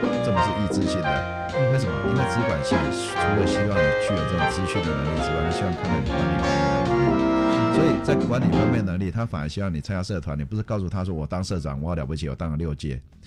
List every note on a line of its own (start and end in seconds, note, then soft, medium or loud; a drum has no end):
0.00 0.12 A#1 medium
0.00 0.13 G#3 medium
0.00 0.13 B3 medium
0.00 0.37 B3 medium
0.00 0.13 D4 medium
0.00 0.13 F4 medium
0.00 0.36 F4 medium
0.00 0.36 G#4 medium
0.00 0.14 A#4 medium
0.00 0.37 D5 medium
0.00 snare medium
0.13 0.46 B1 medium
0.13 hi-hat pedal medium
0.13 ride medium
0.36 0.68 C4 medium
0.36 0.44 F4 medium
0.36 0.68 G4 medium
0.36 0.68 A#4 medium
0.36 0.44 C5 medium
0.36 0.44 D#5 medium
0.36 0.68 D#5 medium
0.36 0.44 A#5 medium
0.47 0.80 D#2 medium
0.47 ride medium
0.70 0.81 G3 medium
0.70 0.81 C4 medium
0.70 0.81 D#4 medium
0.70 0.81 F4 medium
0.70 0.81 A#4 medium
0.81 1.14 E2 medium
0.81 1.03 C4 medium
0.81 1.03 G4 medium
0.81 hi-hat pedal medium
0.81 ride medium
0.85 1.03 A#4 medium
0.85 1.03 D#5 medium
1.02 1.47 F4 medium
1.02 1.47 C5 medium
1.02 1.47 D#5 medium
1.02 1.47 G5 loud
1.02 ride medium
1.15 1.48 F2 medium
1.15 ride medium
1.49 1.81 G#2 medium
1.49 1.82 F4 medium
1.49 hi-hat pedal medium
1.49 ride medium
1.53 1.82 A#3 medium
1.53 1.82 G4 medium
1.53 1.82 C5 medium
1.82 2.14 G2 medium
1.82 2.35 G3 medium
1.82 2.35 C#4 medium
1.82 2.35 F4 medium
1.82 2.35 A#4 medium
1.82 ride medium
2.03 2.15 G3 medium
2.03 2.15 A#3 medium
2.03 2.15 C#4 medium
2.03 2.15 F4 medium
2.03 2.15 G4 medium
2.03 kick medium
2.15 2.35 F2 medium
2.15 2.50 F4 medium
2.15 2.50 A#4 medium
2.15 2.50 C#5 medium
2.15 2.50 G5 medium
2.15 hi-hat pedal medium
2.15 ride medium
2.37 2.51 A#3 medium
2.37 2.51 F4 medium
2.37 2.51 G4 medium
2.37 2.51 C#5 medium
2.37 muted upright bass stroke soft
2.37 snare soft
2.49 2.82 C2 medium
2.49 ride medium
2.54 2.73 A#3 medium
2.54 2.73 E4 medium
2.54 2.73 G4 medium
2.54 2.74 C5 medium
2.71 2.82 G#3 medium
2.71 2.82 A#3 medium
2.71 2.82 C4 medium
2.71 2.80 E4 medium
2.71 2.82 E4 medium
2.71 2.82 G#4 medium
2.71 2.79 A#4 medium
2.71 2.79 C5 medium
2.71 2.79 G#5 medium
2.71 snare medium
2.71 ride medium
2.75 3.04 G3 medium
2.75 3.04 A#3 medium
2.75 3.04 C4 medium
2.75 3.04 F4 medium
2.82 3.15 G#1 medium
2.82 hi-hat pedal medium
3.05 3.19 G4 medium
3.05 ride soft
3.09 3.19 E3 medium
3.09 3.19 A#3 medium
3.09 3.19 C4 medium
3.16 3.48 F1 medium
3.16 3.31 F4 medium
3.16 3.31 G#4 medium
3.16 3.31 D#5 medium
3.16 3.31 G5 medium
3.16 ride medium
3.20 3.40 D#3 medium
3.20 3.40 G3 medium
3.20 3.40 C4 medium
3.20 3.40 G#4 medium
3.37 3.49 F3 medium
3.37 3.49 G#3 medium
3.37 3.49 C4 medium
3.37 3.49 D#4 medium
3.37 3.49 G4 medium
3.41 3.52 G#3 medium
3.41 3.52 D#4 medium
3.41 3.52 G4 medium
3.41 3.51 C5 loud
3.48 3.81 A#1 medium
3.48 hi-hat pedal medium
3.48 ride medium
3.52 3.62 G#3 medium
3.52 3.63 D#4 medium
3.52 3.62 G4 medium
3.52 3.62 C5 medium
3.71 4.04 D#4 medium
3.71 4.05 C5 loud
3.71 ride medium
3.75 4.05 G#3 medium
3.75 4.05 G4 medium
3.82 4.15 G#1 medium
3.82 ride medium
4.08 4.40 C4 medium
4.08 4.40 G4 medium
4.08 4.40 G#4 medium
4.08 4.40 D#5 loud
4.16 4.48 A#1 medium
4.16 hi-hat pedal medium
4.16 ride medium
4.38 4.73 D#3 medium
4.38 4.74 A3 medium
4.38 4.73 C4 medium
4.38 4.47 D#4 medium
4.38 4.73 G4 medium
4.38 4.47 A4 medium
4.38 4.47 C5 medium
4.38 4.47 G5 loud
4.38 ride soft
4.49 4.70 A1 medium
4.49 ride medium
4.70 4.79 G3 medium
4.70 muted upright bass stroke soft
4.74 4.79 C4 medium
4.74 4.80 D#4 medium
4.74 4.80 A4 medium
4.82 5.16 G1 medium
4.82 hi-hat pedal medium
4.82 ride medium
4.87 5.05 G3 medium
4.87 5.05 C4 medium
4.87 5.06 D#4 medium
4.87 5.05 A#4 medium
5.05 5.18 G3 medium
5.05 5.17 C4 medium
5.05 5.18 D#4 medium
5.05 5.18 A4 medium
5.05 ride medium
5.17 5.41 A#2 medium
5.17 5.40 C3 medium
5.17 5.70 F#3 medium
5.17 5.70 G#3 medium
5.17 5.70 C4 medium
5.17 5.70 G#4 medium
5.17 5.70 F5 medium
5.17 kick medium
5.17 snare soft
5.17 crash medium
5.17 ride medium
5.39 5.72 A#2 medium
5.39 5.72 C3 medium
5.39 5.71 F#3 medium
5.39 5.72 A#3 medium
5.39 5.72 F#4 medium
5.39 kick medium
5.51 hi-hat pedal medium
5.51 ride medium
5.72 5.86 G#3 medium
5.72 5.86 A#3 medium
5.72 5.86 D4 medium
5.72 5.86 G#4 medium
5.72 ride soft
5.84 6.16 G2 medium
5.84 5.96 C#3 medium
5.84 5.96 F3 medium
5.84 5.97 G3 medium
5.84 5.96 A#3 medium
5.84 5.97 C#4 medium
5.84 5.96 F4 medium
5.84 5.97 A#4 medium
5.84 ride medium
6.06 6.38 F3 medium
6.06 6.39 A#3 medium
6.06 6.39 C#4 medium
6.06 6.39 F4 medium
6.06 6.39 G4 medium
6.06 6.39 C#5 loud
6.06 kick loud
6.06 crash medium
6.17 6.50 F2 medium
6.17 hi-hat pedal medium
6.39 6.83 F3 medium
6.39 6.83 A#3 medium
6.39 6.83 C#4 medium
6.39 6.83 F4 loud
6.39 6.83 G4 medium
6.39 6.83 C#5 loud
6.39 kick medium
6.39 ride medium
6.51 6.84 D#2 medium
6.51 ride medium
6.84 7.17 C#2 medium
6.84 7.06 A#3 medium
6.84 7.07 C#4 medium
6.84 7.07 F4 medium
6.84 7.07 A#4 medium
6.84 hi-hat pedal medium
6.84 ride medium
6.88 7.08 C#4 medium
6.88 7.07 G4 medium
6.88 7.08 F5 loud
7.07 7.50 G3 medium
7.07 8.20 G3 loud
7.07 8.19 A#3 loud
7.07 7.50 A#3 medium
7.07 7.50 C4 medium
7.07 8.20 C4 loud
7.07 7.50 E4 medium
7.07 8.20 E4 loud
7.07 7.50 G4 medium
7.07 8.20 G4 medium
7.07 8.20 A#4 medium
7.07 8.20 E5 loud
7.18 7.51 C2 medium
7.18 ride medium
7.51 7.64 A#1 loud
7.51 hi-hat pedal medium
7.51 ride medium
7.63 7.73 G1 medium
7.74 7.85 E1 medium
7.74 7.85 G3 medium
7.74 7.85 A#3 medium
7.74 7.85 C4 medium
7.74 7.85 E4 medium
7.74 7.85 G4 medium
7.74 ride medium
7.85 8.18 G#1 medium
7.85 snare medium
8.07 8.18 G3 medium
8.07 8.18 A#3 medium
8.07 8.18 C4 medium
8.07 8.18 E4 medium
8.07 8.18 G4 medium
8.07 floor tom medium
8.19 8.51 G1 loud
8.19 hi-hat pedal medium
8.19 high tom medium
8.41 high tom loud
8.52 8.72 F1 medium
8.52 8.73 F2 medium
8.52 8.73 C3 medium
8.52 8.73 D#3 medium
8.52 8.72 F3 medium
8.52 8.73 G#3 medium
8.52 8.72 G#3 medium
8.52 8.72 C4 medium
8.52 8.72 D#4 medium
8.52 8.73 D#4 medium
8.52 8.72 G4 medium
8.52 8.73 G#4 medium
8.52 8.73 C5 medium
8.52 8.73 F5 medium
8.52 kick medium
8.52 snare medium
8.52 crash medium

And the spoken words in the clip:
这么是意志性的。为什么？因为资管系除了希望你具有这种资讯的能力之外，还希望看到你管理方面的能力。是，所以在管理方面能力，他反而希望你参加社团。你不是告诉他说我当社长，我好了不起，我当了六届，